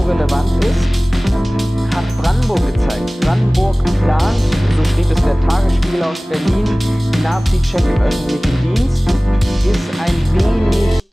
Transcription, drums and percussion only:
0.29 closed hi-hat, tambourine
0.47 tambourine
0.62 snare, closed hi-hat, tambourine
0.80 snare
0.94 closed hi-hat, tambourine
1.13 snare, tambourine
1.27 kick, closed hi-hat, tambourine
1.45 closed hi-hat
1.59 closed hi-hat, tambourine
1.78 tambourine
1.92 snare, closed hi-hat, tambourine
2.10 triangle
2.24 closed hi-hat, tambourine
2.42 closed hi-hat, tambourine, triangle
2.57 kick, closed hi-hat, tambourine
2.75 kick
2.90 closed hi-hat, tambourine
3.07 closed hi-hat, tambourine
3.22 snare, closed hi-hat, tambourine
3.55 closed hi-hat, tambourine
3.73 tambourine
3.87 closed hi-hat, tambourine
4.20 kick, open hi-hat, tambourine
4.38 tambourine, triangle
4.52 snare, closed hi-hat, tambourine
4.71 snare
4.85 snare, closed hi-hat, tambourine
5.03 tambourine
5.17 kick, closed hi-hat, tambourine
5.50 closed hi-hat, tambourine
5.69 tambourine
5.82 snare, closed hi-hat, tambourine
6.01 snare
6.15 closed hi-hat, tambourine
6.34 snare, tambourine
6.48 kick, closed hi-hat, tambourine
6.66 closed hi-hat
6.80 closed hi-hat, tambourine
7.00 tambourine
7.13 snare, closed hi-hat, tambourine
7.32 triangle
7.46 closed hi-hat, tambourine
7.64 closed hi-hat, tambourine, triangle
7.78 kick, closed hi-hat, tambourine
7.96 kick
8.11 closed hi-hat, tambourine
8.29 closed hi-hat, tambourine
8.43 snare, closed hi-hat, tambourine
8.76 closed hi-hat, tambourine
8.95 tambourine
9.09 closed hi-hat, tambourine
9.41 kick, open hi-hat, tambourine
9.60 tambourine, triangle
9.74 snare, closed hi-hat, tambourine
9.93 snare, tambourine
10.07 snare, closed hi-hat, tambourine
10.25 tambourine
10.40 kick, closed hi-hat, tambourine
10.72 closed hi-hat, tambourine
10.91 tambourine

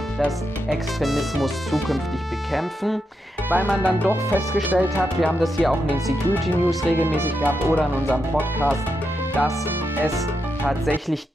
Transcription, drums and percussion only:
0.08 high bongo, high conga, short guiro
0.24 high bongo, high conga, high timbale, long guiro
0.41 high bongo, high conga
0.56 high bongo, low bongo, high conga, high timbale, short guiro, claves
0.71 high conga, high timbale, short guiro
0.87 high bongo, high conga, high timbale, long guiro, claves
1.03 high bongo, high conga
1.19 high bongo, high conga, high timbale, short guiro
1.34 high bongo, high conga, low conga, high timbale, short guiro, claves
1.50 high bongo, high conga, high timbale, long guiro
1.66 high bongo, high conga
1.81 high bongo, low bongo, high conga, high timbale, low timbale, short guiro, claves
1.97 high conga, short guiro
3.38 cowbell, high conga, low agogo, long guiro, claves
3.54 high conga
3.69 cowbell, high conga, low agogo, short guiro
3.85 cowbell, high conga, low conga, low agogo, short guiro, claves
4.01 cowbell, high conga, long guiro
4.17 high conga
4.32 cowbell, high conga, low timbale, low agogo, short guiro, claves
4.48 low agogo, short guiro
4.63 cowbell, high conga, long guiro
4.79 high conga, low agogo
4.95 cowbell, high conga, low agogo, short guiro, claves
5.11 cowbell, high conga, low agogo, short guiro
5.26 cowbell, high conga, long guiro
5.43 high conga, low agogo
5.58 cowbell, high conga, low agogo, short guiro, claves
5.73 high conga, low agogo, short guiro
5.89 cowbell, high conga, low agogo, long guiro, claves
6.05 high conga
6.20 cowbell, high conga, low agogo, short guiro
6.36 cowbell, high conga, low conga, low agogo, short guiro, claves
6.52 cowbell, high conga, low conga, long guiro
6.67 high conga
6.83 cowbell, high conga, low agogo, short guiro, claves
6.98 low agogo, short guiro
7.14 cowbell, high conga, long guiro
7.30 high conga, low agogo
7.45 cowbell, high conga, low agogo, short guiro, claves
7.61 cowbell, high conga, low agogo, short guiro
7.77 cowbell, high conga, long guiro
7.93 high conga, low agogo
8.08 cowbell, high conga, low timbale, low agogo, short guiro, claves
8.24 high conga, low agogo, short guiro
8.39 cowbell, high conga, low agogo, long guiro, claves
8.55 high conga
8.71 cowbell, high conga, low agogo, short guiro
8.86 cowbell, high conga, low conga, low agogo, short guiro, claves
9.02 cowbell, high conga, long guiro
9.18 high conga
9.33 cowbell, high conga, low timbale, low agogo, short guiro, claves
9.49 low agogo, short guiro
9.65 cowbell, high conga, long guiro
9.81 high conga, low agogo
9.96 cowbell, high conga, low agogo, short guiro, claves
10.12 cowbell, high conga, low agogo, short guiro
10.28 cowbell, high conga, long guiro
10.44 high conga, low agogo
10.60 cowbell, high conga, low agogo, short guiro, claves
10.75 high conga, low agogo, short guiro
10.90 cowbell, high conga, low agogo, long guiro, claves

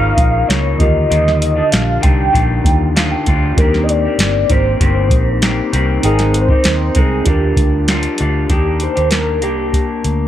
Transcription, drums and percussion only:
0.17 kick, closed hi-hat
0.50 snare, closed hi-hat
0.80 kick, closed hi-hat
1.12 closed hi-hat
1.28 snare
1.42 closed hi-hat
1.72 snare, closed hi-hat
2.03 kick, closed hi-hat
2.35 kick, closed hi-hat
2.65 kick, closed hi-hat
2.96 snare, closed hi-hat
3.26 kick, closed hi-hat
3.58 kick, closed hi-hat
3.74 snare
3.89 closed hi-hat
4.19 snare, closed hi-hat
4.50 kick, closed hi-hat
4.81 kick, closed hi-hat
5.10 kick, closed hi-hat
5.42 snare, closed hi-hat
5.73 closed hi-hat
6.03 closed hi-hat
6.19 snare, closed hi-hat
6.34 closed hi-hat
6.49 kick
6.64 snare, closed hi-hat
6.95 kick, closed hi-hat
7.26 kick, closed hi-hat
7.57 kick, closed hi-hat
7.88 snare, closed hi-hat
8.03 closed hi-hat
8.18 closed hi-hat
8.50 kick, closed hi-hat
8.80 closed hi-hat
8.97 closed hi-hat
9.11 snare, closed hi-hat
9.42 closed hi-hat
9.73 kick, closed hi-hat
10.04 closed hi-hat

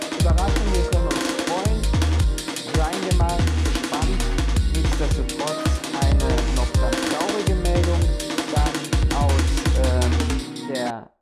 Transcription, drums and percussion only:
0.02 snare, closed hi-hat, tambourine
0.12 snare
0.20 closed hi-hat, tambourine
0.30 kick
0.38 closed hi-hat, tambourine
0.48 snare
0.56 snare, closed hi-hat, open hi-hat
0.66 snare
0.74 closed hi-hat, tambourine
0.84 closed hi-hat
0.93 kick, closed hi-hat, tambourine
1.11 snare, closed hi-hat, tambourine
1.16 snare, closed hi-hat
1.21 snare, closed hi-hat
1.25 snare, closed hi-hat
1.28 snare, closed hi-hat, tambourine
1.39 snare, closed hi-hat
1.47 snare, closed hi-hat, tambourine
1.57 snare
1.65 kick, closed hi-hat, tambourine
1.83 closed hi-hat, tambourine
1.93 snare
2.02 snare, closed hi-hat, tambourine
2.12 snare
2.19 kick, closed hi-hat, tambourine
2.38 closed hi-hat, tambourine
2.48 snare
2.56 closed hi-hat, tambourine
2.67 snare
2.74 snare, closed hi-hat, tambourine
2.84 snare, closed hi-hat
2.93 snare, closed hi-hat, tambourine
3.03 snare
3.11 closed hi-hat, tambourine
3.21 kick
3.29 closed hi-hat, tambourine
3.39 snare
3.47 snare, closed hi-hat, open hi-hat
3.56 snare
3.65 snare, closed hi-hat, tambourine
3.75 snare, closed hi-hat
3.83 snare, closed hi-hat, tambourine
3.94 snare, closed hi-hat
4.02 snare, closed hi-hat, tambourine
4.12 snare
4.20 snare, closed hi-hat, tambourine
4.30 snare
4.38 snare, closed hi-hat, tambourine
4.48 snare
4.56 kick, closed hi-hat, tambourine
4.75 closed hi-hat, tambourine
4.85 snare
4.92 snare, closed hi-hat, tambourine
5.02 snare
5.11 kick, closed hi-hat, tambourine
5.29 closed hi-hat, tambourine
5.39 snare
5.47 closed hi-hat, tambourine
5.57 snare
5.65 snare, closed hi-hat, tambourine
5.75 snare, closed hi-hat
5.84 snare, closed hi-hat, tambourine
5.93 snare
6.02 closed hi-hat, tambourine
6.12 kick
6.20 closed hi-hat, tambourine
6.30 snare
6.37 snare, closed hi-hat, open hi-hat
6.48 snare
6.56 closed hi-hat, tambourine
6.66 closed hi-hat
6.74 kick, closed hi-hat, tambourine
6.92 snare, closed hi-hat, tambourine
6.98 snare, closed hi-hat
7.02 snare, closed hi-hat
7.07 snare, closed hi-hat
7.10 snare, closed hi-hat, tambourine
7.21 snare, closed hi-hat
7.29 snare, closed hi-hat, tambourine
7.39 snare
7.47 kick, closed hi-hat, tambourine
7.65 closed hi-hat, tambourine
7.75 snare
7.84 snare, closed hi-hat, tambourine
7.93 snare
8.02 kick, closed hi-hat, tambourine
8.20 closed hi-hat, tambourine
8.30 snare
8.38 snare, closed hi-hat, tambourine
8.48 snare
8.56 snare, closed hi-hat, tambourine
8.66 snare, closed hi-hat
8.74 snare, closed hi-hat, tambourine
8.84 closed hi-hat
8.93 snare, closed hi-hat, tambourine
9.03 kick
9.10 snare, closed hi-hat, tambourine
9.21 closed hi-hat
9.29 snare, closed hi-hat, open hi-hat
9.39 snare, closed hi-hat
9.47 closed hi-hat, tambourine
9.57 snare, closed hi-hat
9.65 snare, closed hi-hat, tambourine
9.75 closed hi-hat
9.84 snare, closed hi-hat, tambourine
10.01 snare, closed hi-hat, tambourine
10.12 snare
10.20 snare, closed hi-hat, tambourine
10.30 snare, closed hi-hat
10.39 tambourine
10.56 tambourine
10.75 tambourine
10.85 snare

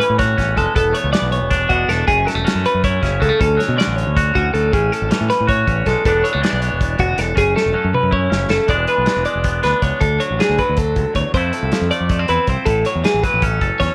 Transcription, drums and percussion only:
0.01 closed hi-hat
0.19 kick, snare, closed hi-hat
0.38 kick, snare, closed hi-hat
0.57 kick, closed hi-hat
0.76 kick, closed hi-hat
0.95 closed hi-hat
1.14 snare, closed hi-hat
1.32 closed hi-hat
1.51 kick, snare, closed hi-hat
1.70 kick, closed hi-hat
1.90 snare, closed hi-hat
2.08 kick, closed hi-hat
2.28 snare, closed hi-hat
2.47 snare, closed hi-hat
2.65 closed hi-hat
2.84 kick, closed hi-hat
3.03 kick, snare, closed hi-hat
3.22 kick, closed hi-hat
3.41 kick, closed hi-hat
3.60 snare, closed hi-hat
3.80 snare, closed hi-hat
3.98 closed hi-hat
4.17 kick, closed hi-hat
4.35 kick, closed hi-hat
4.55 closed hi-hat
4.73 kick, closed hi-hat
4.93 closed hi-hat
5.11 snare, closed hi-hat
5.30 snare, closed hi-hat
5.49 kick, closed hi-hat
5.67 kick, closed hi-hat
5.86 kick, snare, closed hi-hat
6.05 kick, closed hi-hat
6.25 closed hi-hat
6.44 snare, closed hi-hat
6.62 closed hi-hat
6.81 kick, closed hi-hat
6.99 kick, closed hi-hat
7.18 snare, closed hi-hat
7.37 kick, closed hi-hat
7.57 snare
7.94 mid tom
8.13 kick
8.32 snare
8.50 snare
8.68 kick, closed hi-hat
8.87 closed hi-hat
9.06 snare, closed hi-hat
9.25 closed hi-hat
9.44 kick, closed hi-hat
9.63 snare, closed hi-hat
9.82 kick, closed hi-hat
10.01 kick, closed hi-hat
10.20 closed hi-hat
10.40 snare, closed hi-hat
10.58 kick, closed hi-hat
10.76 kick, closed hi-hat
10.96 kick, closed hi-hat
11.15 kick, closed hi-hat
11.34 kick, closed hi-hat
11.53 closed hi-hat
11.72 snare, closed hi-hat
11.91 closed hi-hat
12.09 kick, closed hi-hat
12.28 closed hi-hat
12.47 kick, closed hi-hat
12.66 kick, closed hi-hat
12.85 closed hi-hat
13.04 snare, closed hi-hat
13.23 kick, closed hi-hat
13.42 kick, closed hi-hat
13.61 kick, closed hi-hat
13.80 kick, snare, closed hi-hat

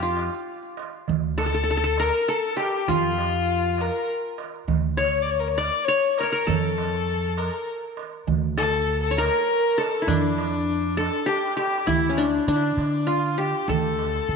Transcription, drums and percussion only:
0.17 darbuka tek
0.77 darbuka tek
1.08 darbuka dum
1.38 darbuka tek
1.68 darbuka ka
1.97 darbuka tek
2.58 darbuka tek
2.88 darbuka dum
3.18 darbuka tek
3.78 darbuka tek
4.38 darbuka tek
4.68 darbuka dum
4.98 darbuka tek
5.28 darbuka ka
5.58 darbuka tek
6.18 darbuka tek
6.48 darbuka dum
6.78 darbuka tek
7.08 darbuka ka
7.37 darbuka tek
7.97 darbuka tek
8.27 darbuka dum
8.58 darbuka tek
8.89 darbuka ka
9.19 darbuka tek
9.79 darbuka tek
10.09 darbuka dum
10.38 darbuka tek
10.70 darbuka ka
11.00 darbuka tek
11.31 darbuka tek
11.45 darbuka ka
11.59 darbuka tek
11.73 darbuka ka
11.88 darbuka dum
12.19 darbuka tek
12.78 darbuka tek
13.39 darbuka tek
13.69 darbuka dum
13.99 darbuka tek
14.30 darbuka ka

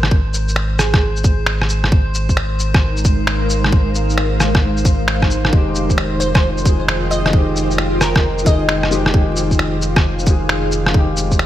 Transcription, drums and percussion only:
0.03 cross-stick
0.11 kick
0.34 shaker
0.48 shaker
0.56 finger snap
0.79 cross-stick, shaker
0.94 kick, cross-stick
1.16 shaker
1.24 kick, shaker
1.46 finger snap
1.62 cross-stick
1.69 shaker
1.84 cross-stick
1.92 kick
2.14 shaker
2.29 kick, shaker
2.37 finger snap
2.60 shaker
2.74 kick, cross-stick
2.97 shaker
3.05 kick, shaker
3.27 finger snap
3.50 shaker
3.64 cross-stick
3.72 kick
3.95 shaker
4.10 shaker
4.18 finger snap
4.40 cross-stick, shaker
4.55 kick, cross-stick
4.77 shaker
4.85 kick, shaker
5.08 finger snap
5.22 kick, cross-stick
5.30 shaker
5.45 cross-stick
5.53 kick
5.75 shaker
5.90 kick, shaker
5.98 finger snap
6.21 shaker
6.35 kick, cross-stick
6.58 shaker
6.66 kick, shaker
6.88 finger snap
7.11 shaker
7.26 cross-stick
7.33 kick
7.56 shaker
7.71 shaker
7.78 finger snap
8.01 cross-stick, shaker
8.16 kick, cross-stick
8.38 shaker
8.46 kick, shaker
8.69 finger snap
8.83 cross-stick
8.92 shaker
9.06 cross-stick
9.14 kick
9.36 shaker
9.51 kick, shaker
9.59 finger snap
9.82 shaker
9.96 kick, cross-stick
10.19 shaker
10.27 kick, shaker
10.49 finger snap
10.72 shaker
10.86 cross-stick
10.94 kick
11.17 shaker
11.31 kick, shaker
11.39 finger snap

